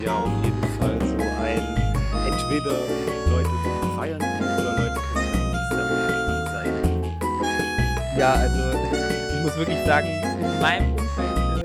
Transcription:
Already playing: D#2
0.06 F#2 A#4, high bongo, high conga, short guiro, claves, maracas
0.15 F#3 A#3 C#4 F4
0.25 G#1 D#2 G#4, high bongo, high conga, short guiro, maracas
0.44 high bongo, low conga, long guiro, maracas
0.63 high bongo, low conga, claves, maracas
0.81 C#2 F#3 A#3 C4 D#4, high bongo, low bongo, low conga, short guiro, maracas
1.00 F#3 A#3 C4 D#4, high bongo, low conga, short guiro, maracas
1.18 G#3 A#3 D#4 F4 G#5, high bongo, high conga, long guiro, claves, maracas
1.38 G#3 A#3 D#4 G#4 F5, high bongo, high conga
1.57 high bongo, high conga, short guiro, maracas
1.75 G#1, high bongo, high conga, low conga, short guiro, claves, maracas
1.94 C#5, high bongo, high conga, low conga, long guiro, maracas
2.13 G#3 A#3 D#4 F4 D#5, high conga
2.32 B1, high bongo, low bongo, high conga, short guiro, claves, maracas
2.51 high bongo, high conga, short guiro, maracas
2.69 A3 C#4 D4 F#4 D5, high bongo, high conga, long guiro, maracas
2.88 A3 C#4 D4 F#4, high bongo, high conga, maracas
3.07 C#5, high bongo, high conga, short guiro, claves, maracas
3.26 E2, high bongo, high conga, short guiro, maracas
3.44 B4, high bongo, high conga, long guiro, maracas
3.63 G#3 B3 D4 F#4, high conga, claves, maracas
3.82 F#2, high bongo, low bongo, high conga, short guiro, maracas
4.01 high bongo, high conga, short guiro, maracas
4.20 G#3 A#3 C4 F4 G#5, high bongo, high conga, long guiro, claves, maracas
4.39 G#3 A#3 C4 F4 F5, high bongo, high conga
4.58 high bongo, high conga, short guiro, maracas
4.76 C#2, high bongo, high conga, low conga, short guiro, claves, maracas
4.95 C#5, high bongo, high conga, long guiro, maracas
5.14 G#3 A#3 C4 F4 D#5, high conga, maracas
5.33 B1, high bongo, low bongo, high conga, short guiro, claves, maracas
5.52 F5, high bongo, high conga, short guiro, maracas
5.70 A3 C4 D#4 F#4, high bongo, long guiro, maracas
5.89 A3 C4 D#4 F#4, high bongo, high conga
6.09 high bongo, high conga, short guiro, claves, maracas
6.27 D#2, high bongo, high conga, short guiro, maracas
6.46 high bongo, high conga, long guiro, maracas
6.64 A3 C4 D#4 F#4 D#5, high conga, claves, maracas
6.83 E2 F#5, high bongo, low bongo, high conga, short guiro, maracas
7.03 G#5, high bongo, short guiro, maracas
7.21 G#3 B3 D#4 F#4 B5, high bongo, high conga, long guiro, claves, maracas
7.39 G#3 B3 D#4 F#4 G#5, high bongo, high conga
7.59 high bongo, high conga, short guiro, maracas
7.78 B1, high bongo, high conga, low conga, short guiro, claves, maracas
7.97 E5, high bongo, high conga, long guiro, maracas
8.15 G#3 B3 D#4 F#4 F#5, high conga
8.34 B1, high bongo, low bongo, high conga, short guiro, claves, maracas
8.53 high bongo, high conga, short guiro, maracas
8.72 A3 C#4 D4 F#4 A5, high bongo, long guiro, maracas
8.91 A3 C#4 D4 F#4 F#5, high bongo, high conga
9.10 high bongo, high conga, short guiro, claves, maracas
9.28 E2, high bongo, high conga, short guiro, maracas
9.48 D5, high bongo, high conga, long guiro, maracas
9.66 G#3 B3 D4 F#4 E5, high conga, claves
9.85 F#2, high bongo, low bongo, high conga, short guiro, maracas
10.04 high bongo, high conga, short guiro, maracas
10.22 G#3 A#3 C4 F4 G#5, high bongo, high conga, long guiro, claves, maracas
10.41 G#3 A#3 C4 F4 F5, high bongo, high conga, maracas
10.60 high bongo, high conga, short guiro, maracas
10.79 C#2, high bongo, high conga, low conga, short guiro, claves, maracas
10.98 C#5, high bongo, long guiro, maracas
11.17 G#3 A#3 C4 F4 D#5, high conga
11.36 B1, high bongo, low bongo, high conga, short guiro, claves, maracas
11.55 F5, high bongo, high conga, short guiro, maracas

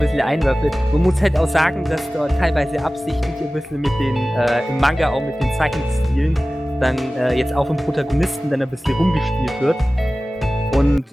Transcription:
Already playing: A3
0.00 A4 B4 C#5 E5
0.09 cajon slap
0.27 cajon slap
0.41 A1 A3 A4 B4 C#5 A5, cajon bass
0.60 cajon slap
0.73 B1, cajon slap
0.93 cajon slap
1.04 C#2, cajon bass
1.23 cajon slap
1.36 D2 D4 A4 E5 F5, cajon bass
1.54 cajon slap
1.66 cajon slap
1.85 cajon bass
1.97 cajon slap
2.16 cajon slap
2.28 C#2 D4 A4 E5 F5, cajon bass
2.49 cajon slap
2.59 cajon slap
2.78 cajon bass
2.93 cajon slap
3.10 B1, cajon bass
3.23 cajon slap
3.43 cajon slap
3.54 cajon slap
3.73 cajon slap
3.85 A1 A3 A4 B4 C#5 B5, cajon bass
4.04 cajon slap
4.14 A3 A4 B4 C#5 A5, cajon slap
4.35 cajon slap
4.48 F#5, cajon slap
4.66 cajon slap
4.79 B1, cajon bass
4.97 A3 A4 B4 C#5 E5, cajon slap
5.09 cajon slap
5.27 cajon slap
5.41 A1 A3 A4 B4 C#5 A5, cajon bass
5.60 cajon slap
5.73 B1, cajon slap
5.93 cajon slap
6.04 C#2, cajon bass
6.23 cajon slap
6.36 D2 D4 A4 E5 F5, cajon bass
6.54 cajon slap
6.67 cajon slap
6.86 cajon bass
6.98 cajon slap
7.16 cajon slap
7.28 C#2 D4 A4 E5 F5, cajon bass
7.49 cajon slap
7.59 cajon slap
7.78 cajon bass
7.93 cajon slap
8.10 B1, cajon bass
8.23 cajon slap
8.43 cajon slap
8.54 cajon slap
8.73 cajon slap
8.85 A1 A3 A4 B4 C#5 B5, cajon bass
9.04 cajon slap
9.14 A3 A4 B4 C#5 A5, cajon slap
9.35 cajon slap
9.48 F#5, cajon slap
9.66 cajon slap
9.79 B1, cajon bass
9.98 A3 A4 B4 C#5 E5, cajon slap
10.09 cajon slap
10.28 cajon slap
10.41 A1 A3 A4 B4 C#5 A5, cajon bass
10.60 cajon slap
10.73 B1, cajon slap
10.93 cajon slap

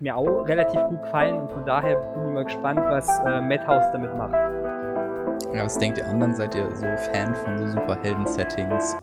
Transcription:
0.26 A2 E3 A3 C4 E4 A4 C5
0.58 A3 E5
0.75 E3 A3 C4 E4 E5
0.89 E4
1.20 E3 A3 C4 E4 D5
1.52 C4
1.83 E4 C5
2.14 C4
2.45 A3
2.76 E2 E3 G3 B3 E4 G4 E5
3.08 G3 G5
3.25 E3 G3 B3 E4 G5
3.39 E4
3.70 E3 G3 B3 E4 F5
4.01 B3
4.33 E4 E5
4.64 B3
4.95 E3 G3 B3 E4
5.26 A2 E3 A3 C4 E4 A4
5.58 A3
5.75 E3 A3 C4 E4
5.89 E4
6.20 E3 A3 C4 E4
6.51 C4
6.83 E4
7.14 C4
7.45 A3
7.76 D2 D3 F3 A3 D4 E4
8.08 F3
8.25 F3 A3 D4 E4
8.39 E4
8.70 F3 A3 D4 E4

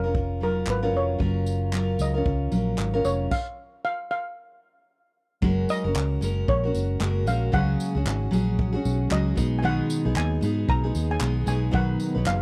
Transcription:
Already playing: F1 A#4
0.04 C#4 F4 A#4
0.15 kick
0.41 F#3 C#4 F4 A#4
0.67 G#1 B4, clap
0.83 F#3 C#4 F4 A#4
0.94 F1 C#5
1.19 F#1 F#3 C#4 F4 A#4, kick
1.46 tambourine
1.72 F#3 C#4 F4 A#4, clap
1.99 C#2 D#5, tambourine
2.14 C#4 F4 A#4
2.26 C#2, kick
2.52 A#1 F#3 C#4 F4 A#4, tambourine
2.78 G#1, clap
2.94 F#3 C#4 F4 A#4
3.05 F1 C#5, tambourine
3.31 F5, kick, crash
3.85 F5
4.11 F5
5.42 F#1 C#3 F#3 G#3 A#3 C#4 F#4 A#4, kick
5.69 D#5, tambourine
5.84 F#1 C#4 F#4 A#4
5.95 C#2, clap
6.21 F#1 G#3 C#4 F#4 A#4, tambourine
6.48 A#1 C#5, kick
6.63 C#4 F#4 A#4
6.74 F#1, tambourine
7.00 F#1 G#3 C#4 F#4 A#4, clap
7.26 A#1 G#3 C#4 F#4 A#4 F5, tambourine
7.52 C#2 C#3 F#3 C#4 F#4 G#4 F#5, kick
7.80 tambourine
7.95 C#2 C#4 F#4 G#4
8.06 G#1, clap
8.31 A#1 F#3 C#4 F#4 G#4, tambourine
8.59 kick
8.72 C#4 F#4 G#4
8.85 B1, tambourine
9.10 C#2 F#3 C#4 F#4 G#4 D#5, clap
9.35 B1 D#3 G#3 B3 D#4 G#4, kick, tambourine
9.59 B2 G#5
9.63 D#3 G#3 B3 D#4 G#4 F#5
9.90 tambourine
10.05 B1 G#3 B3 D#4 G#4
10.16 D#2 G#5, clap
10.41 G#2 G#3 B3 D#4 G#4, tambourine
10.69 B1 A#5, kick
10.84 G#3 B3 D#4 G#4
10.95 D#2, tambourine
11.11 G#5
11.19 B1 G#3 B3 D#4 G#4, clap
11.46 B1 G#3 B3 D#4 G#4 G#5, tambourine
11.71 B1 B2 D#3 F#3 B3 D#4 F#4 B4 F#5, kick
12.00 tambourine
12.15 B1 F#3 B3 D#4 B4
12.26 F#1 F5, clap

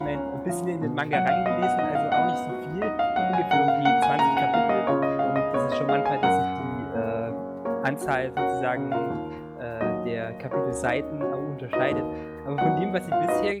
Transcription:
Already playing: A#2 F3 C#4 F4 C#5 F5 F#5 G#5 A#5 B5
0.15 C#4
0.49 F3
0.81 B2
1.13 F#3 F#5
1.29 F5
1.46 B3 D#5
1.62 F#5
1.79 D#5
1.83 D#4
1.95 F5
2.12 D#5 F#5
2.17 B3
2.50 F#4
2.82 D#4 D#5
2.99 F5
3.16 F#3 F#5
3.33 G#5
3.51 C#3 A#4 F#5
3.68 F5
3.85 A#3 F#5
4.02 G#5
4.19 C#3 A#5
4.37 F#5
4.54 A#3 F5
4.69 D#5
4.87 C#3 F4 C#5
5.02 D#5
5.19 G#3 F5
5.36 D#5
5.54 B3 C#5
5.72 D#5
5.88 G#3 F5
6.05 G#5
6.23 F#2 A#4 F#5
6.59 C#3
6.94 A#3
7.29 C#4
7.65 A#3 A#4 C#5
8.01 F#4
8.37 C#4 F#4 A#4 F#5
8.76 C#3
8.92 F4 A#4 F5
9.10 D#2
9.81 F#3 A#3 D#4 F#4 D#5
10.51 C#4 F#4 A#4 C#5
10.86 D#4 D#5
11.21 C#4 F#4 C#5
11.73 D#4 F#4 B4 D#5
11.91 D#2
12.58 F#3 B3 D#4 F#4 D#5 F#5
13.12 F4 F5
13.28 D#4 F#4 B4 D#5

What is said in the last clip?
Man ein bisschen in den Manga reingelesen, also auch nicht so viel, ungefähr um die 20 Kapitel. Und das ist schon manchmal, dass sich die äh, Anzahl sozusagen äh, der Kapitelseiten auch unterscheidet. Aber von dem, was ich bisher